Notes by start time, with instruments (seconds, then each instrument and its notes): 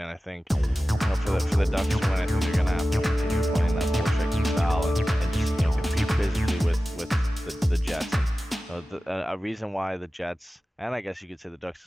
0.50 acid bass D2, analog synth pad A3 D4 A4, ambient pad A3, kick, closed hi-hat, shaker
0.63 acid bass C2, sub bass D2, cross-stick, shaker
0.76 sub bass D2, open hi-hat
0.89 acid bass A2, closed hi-hat, shaker
1.01 acid bass A2, ambient pad A4, kick, clap, closed hi-hat, shaker
1.14 ambient pad D5, shaker
1.26 sub bass D2, acid bass A2, cross-stick, open hi-hat
1.40 closed hi-hat, shaker
1.52 acid bass D2, kick, closed hi-hat, shaker
1.65 acid bass C2, shaker
1.77 sub bass D2, snare, open hi-hat
1.84 closed hi-hat
1.90 acid bass A2, ambient pad D6, snare, closed hi-hat, shaker
2.03 acid bass A2, kick, cross-stick, clap, closed hi-hat, shaker
2.16 shaker
2.28 sub bass D2, acid bass A2, open hi-hat
2.41 snare, closed hi-hat, shaker
2.54 acid bass D2, kick, closed hi-hat, shaker
2.67 acid bass C2, sub bass D2, cross-stick, shaker
2.79 sub bass D2, open hi-hat
2.92 acid bass A2, closed hi-hat, shaker
3.04 acid bass A2, kick, clap, closed hi-hat, shaker
3.18 shaker
3.30 sub bass D2, acid bass A2, open hi-hat
3.43 closed hi-hat, shaker
3.55 acid bass D2, kick, closed hi-hat, shaker
3.68 acid bass C2, shaker
3.81 sub bass D2, snare, open hi-hat
3.87 closed hi-hat
3.94 acid bass A2, snare, closed hi-hat, shaker
4.06 acid bass A2, kick, cross-stick, clap, closed hi-hat, shaker
4.19 shaker
4.32 sub bass D2, acid bass A2, open hi-hat
4.45 snare, closed hi-hat, shaker
4.57 acid bass D2, kick, closed hi-hat, shaker
4.70 acid bass C2, sub bass D2, cross-stick, shaker
4.82 sub bass D2, open hi-hat
4.96 acid bass A2, closed hi-hat, shaker
5.08 acid bass A2, kick, clap, closed hi-hat, shaker
5.21 shaker
5.33 sub bass D2, acid bass A2, cross-stick, open hi-hat
5.46 closed hi-hat, shaker
5.59 acid bass D2, kick, closed hi-hat, shaker
5.72 acid bass C2, shaker
5.84 sub bass D2, snare, open hi-hat
5.91 closed hi-hat
5.97 acid bass A2, snare, closed hi-hat, shaker
6.09 acid bass A2, kick, cross-stick, clap, closed hi-hat, shaker
6.23 shaker
6.35 sub bass D2, acid bass A2, open hi-hat
6.48 snare, closed hi-hat, shaker
6.60 kick, closed hi-hat, shaker
6.74 cross-stick, shaker
6.86 open hi-hat
6.99 closed hi-hat, shaker
7.11 kick, clap, closed hi-hat, shaker
7.24 shaker
7.37 open hi-hat
7.50 closed hi-hat, shaker
7.62 kick, closed hi-hat, shaker
7.75 shaker
7.87 snare, open hi-hat
7.94 closed hi-hat
8.01 snare, closed hi-hat, shaker
8.13 kick, cross-stick, clap, closed hi-hat, shaker
8.26 shaker
8.38 open hi-hat
8.51 snare, closed hi-hat, shaker